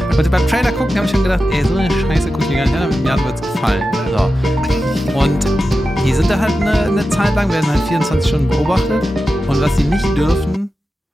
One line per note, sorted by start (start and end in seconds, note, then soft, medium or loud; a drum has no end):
0.00 0.11 A#1 medium
0.00 0.13 F3 medium
0.00 0.10 F4 medium
0.00 0.09 D5 medium
0.12 0.49 C2 medium
0.12 1.14 C3 medium
0.12 0.64 A#3 medium
0.12 0.22 A#4 medium
0.12 kick loud
0.12 muted conga soft
0.12 shekere medium
0.37 1.12 D#4 medium
0.37 0.48 A#4 medium
0.37 snare medium
0.37 low agogo medium
0.37 shekere medium
0.51 0.76 D#2 medium
0.51 0.60 A#5 medium
0.63 1.13 A#3 medium
0.63 0.73 A#4 medium
0.63 kick medium
0.63 snare medium
0.63 high conga medium
0.63 low agogo medium
0.63 shekere medium
0.76 1.00 C2 loud
0.76 0.85 C5 medium
0.89 1.11 G3 medium
0.89 snare medium
0.89 muted conga soft
0.89 shekere medium
1.02 1.10 D#5 medium
1.02 snare medium
1.13 1.50 G1 loud
1.13 2.15 G2 medium
1.13 1.66 A#3 medium
1.13 1.23 G4 medium
1.13 kick medium
1.13 snare medium
1.13 muted conga soft
1.13 low agogo medium
1.13 shekere medium
1.39 2.13 F4 medium
1.39 1.49 G4 medium
1.39 muted conga soft
1.52 1.88 F1 medium
1.52 snare medium
1.52 low agogo medium
1.64 2.17 A#3 medium
1.64 1.74 G4 medium
1.64 kick loud
1.64 snare medium
1.64 high conga medium
1.64 shekere medium
1.79 1.87 G5 medium
1.89 2.14 F1 medium
1.89 2.13 G3 medium
1.89 1.99 G4 medium
1.89 snare medium
1.89 low agogo medium
1.89 shekere medium
2.03 2.11 A#4 medium
2.15 2.52 D#2 loud
2.15 3.14 D#3 medium
2.15 2.67 A#3 medium
2.15 2.25 F4 medium
2.15 kick medium
2.15 muted conga soft
2.15 shekere medium
2.40 2.51 F4 medium
2.40 3.15 F4 medium
2.40 snare medium
2.40 high conga medium
2.40 low conga medium
2.40 low agogo medium
2.40 shekere medium
2.53 2.65 D#3 medium
2.53 2.63 F5 medium
2.65 2.78 D#2 loud
2.65 3.17 A#3 medium
2.65 2.76 F4 medium
2.65 kick medium
2.65 snare medium
2.65 high conga medium
2.65 low agogo medium
2.65 shekere medium
2.80 2.89 G4 medium
2.91 3.04 D#2 medium
2.91 3.14 G3 medium
2.91 snare medium
2.91 muted conga soft
2.91 shekere medium
3.05 3.15 A#1 medium
3.05 3.14 D#5 medium
3.05 snare medium
3.16 3.41 A#1 medium
3.16 3.68 A#2 medium
3.16 4.16 D4 medium
3.16 3.27 A4 medium
3.16 kick loud
3.16 snare medium
3.16 muted conga soft
3.16 low agogo medium
3.16 shekere medium
3.42 4.16 F4 medium
3.42 3.52 A4 medium
3.42 muted conga soft
3.42 shekere medium
3.55 snare medium
3.55 low agogo medium
3.67 3.93 A2 medium
3.67 3.78 A#4 medium
3.67 kick medium
3.67 snare medium
3.67 high conga medium
3.67 shekere medium
3.81 3.90 A5 medium
3.92 4.19 A#2 medium
3.92 4.03 A4 medium
3.92 snare medium
3.92 high conga medium
3.92 low agogo medium
3.92 shekere medium
4.06 4.18 A#1 medium
4.06 4.15 A#4 medium
4.06 snare soft
4.18 4.55 C2 loud
4.18 5.20 C3 medium
4.18 4.70 A#3 medium
4.18 4.28 A#4 medium
4.18 kick medium
4.18 muted conga soft
4.18 shekere medium
4.44 5.18 D#4 medium
4.44 4.53 A#4 medium
4.44 snare medium
4.44 low agogo medium
4.44 shekere medium
4.57 4.82 D#2 medium
4.57 4.66 A#5 medium
4.68 5.21 A#3 medium
4.68 4.79 A#4 medium
4.68 kick medium
4.68 snare medium
4.68 high conga medium
4.68 low agogo medium
4.68 shekere medium
4.82 5.07 C2 medium
4.82 4.91 C5 medium
4.95 5.18 G3 medium
4.95 snare medium
4.95 muted conga soft
4.95 shekere medium
5.08 5.16 D#5 medium
5.08 snare medium
5.20 5.57 G1 loud
5.20 6.22 G2 medium
5.20 6.19 G3 medium
5.20 6.24 A#3 medium
5.20 5.46 F4 medium
5.20 5.29 G4 medium
5.20 8.26 A#4 medium
5.20 kick medium
5.20 snare medium
5.20 muted conga soft
5.20 low agogo medium
5.20 shekere medium
5.46 5.61 D4 medium
5.46 5.55 G4 medium
5.46 muted conga soft
5.46 shekere medium
5.59 5.94 F1 medium
5.59 6.23 F4 medium
5.59 snare medium
5.59 low agogo medium
5.71 5.96 C3 medium
5.71 5.81 G4 medium
5.71 kick medium
5.71 snare medium
5.71 high conga loud
5.71 shekere loud
5.86 5.94 G5 medium
5.96 6.20 F1 medium
5.96 6.22 D3 medium
5.96 6.06 G4 medium
5.96 snare medium
5.96 low agogo medium
5.96 shekere medium
6.11 6.19 A#4 medium
6.22 6.59 D#2 loud
6.22 7.22 D#3 medium
6.22 6.74 A#3 medium
6.22 6.32 F4 medium
6.22 kick medium
6.22 muted conga soft
6.22 shekere medium
6.47 6.57 F4 medium
6.47 7.22 F4 medium
6.47 snare medium
6.47 high conga medium
6.47 low conga medium
6.47 low agogo medium
6.47 shekere medium
6.60 6.72 D#3 medium
6.60 6.70 F5 medium
6.73 6.86 D#2 loud
6.73 7.23 A#3 medium
6.73 6.83 F4 medium
6.73 kick medium
6.73 snare medium
6.73 high conga soft
6.73 low agogo medium
6.73 shekere medium
6.87 6.95 G4 medium
6.87 high conga medium
6.97 7.10 D#2 medium
6.97 7.21 G3 medium
6.97 snare medium
6.97 low conga medium
6.97 shekere medium
7.11 7.23 A#1 medium
7.11 7.20 D#5 medium
7.11 snare medium
7.11 low conga medium
7.23 7.48 A#1 medium
7.23 8.23 A#2 medium
7.23 7.48 D4 medium
7.23 7.34 A4 medium
7.23 kick loud
7.23 snare medium
7.23 muted conga soft
7.23 low agogo medium
7.23 shekere medium
7.38 snare soft
7.49 7.62 D4 medium
7.49 7.59 A4 medium
7.49 muted conga soft
7.49 shekere medium
7.62 8.25 F4 soft
7.62 snare medium
7.62 low agogo medium
7.74 8.22 D4 medium
7.74 7.84 A4 medium
7.74 kick medium
7.74 snare medium
7.74 high conga loud
7.74 shekere medium
7.88 7.97 A5 medium
7.99 8.25 F3 medium
7.99 8.09 A4 medium
7.99 snare medium
7.99 high conga medium
7.99 low agogo medium
7.99 shekere medium
8.12 8.24 F2 medium
8.12 8.22 A#4 medium
8.23 8.62 C2 medium
8.23 9.26 C3 medium
8.23 8.77 A#3 medium
8.23 8.35 A#4 medium
8.23 kick medium
8.23 muted conga soft
8.23 shekere medium
8.51 9.25 D#4 medium
8.51 8.60 A#4 medium
8.51 snare medium
8.51 low agogo medium
8.51 shekere medium
8.65 8.91 D#2 medium
8.65 8.74 A#5 medium
8.76 9.28 A#3 medium
8.76 8.86 A#4 medium
8.76 kick medium
8.76 snare medium
8.76 high conga medium
8.76 low agogo medium
8.76 shekere medium
8.90 9.14 C2 medium
8.90 8.99 C5 medium
9.02 9.24 G3 medium
9.02 snare medium
9.02 muted conga soft
9.02 shekere medium
9.16 9.24 D#5 medium
9.16 snare medium
9.27 9.64 G1 loud
9.27 10.29 G2 medium
9.27 10.03 G3 medium
9.27 9.80 A#3 medium
9.27 9.52 F4 medium
9.27 9.37 G4 medium
9.27 10.57 A#4 medium
9.27 kick medium
9.27 snare medium
9.27 low agogo medium
9.27 shekere medium
9.42 snare soft
9.52 10.26 F4 medium
9.52 9.62 G4 medium
9.52 muted conga soft
9.52 shekere medium
9.66 10.01 F1 medium
9.66 snare medium
9.66 low agogo medium
9.78 10.31 A#3 medium
9.78 kick loud
9.78 snare medium
9.78 high conga loud
9.78 shekere medium
9.92 10.00 G5 medium
10.04 10.27 A#1 medium
10.04 10.27 G3 medium
10.04 10.13 G4 medium
10.04 snare medium
10.04 low agogo medium
10.04 shekere medium
10.18 10.26 A#4 medium
10.29 10.57 D#2 loud
10.29 10.57 D#3 medium
10.29 10.57 A#3 medium
10.29 10.39 G4 medium
10.29 kick medium
10.29 muted conga soft
10.29 shekere medium
10.54 shekere medium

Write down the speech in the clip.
Und beim Trailer gucken habe ich schon gedacht, ey, so eine Scheiße gucke ich mir gar nicht an, aber dem Jan wird's gefallen. So. Und die sind da halt eine, eine Zeit lang, werden halt 24 Stunden beobachtet. Und was sie nicht dürfen,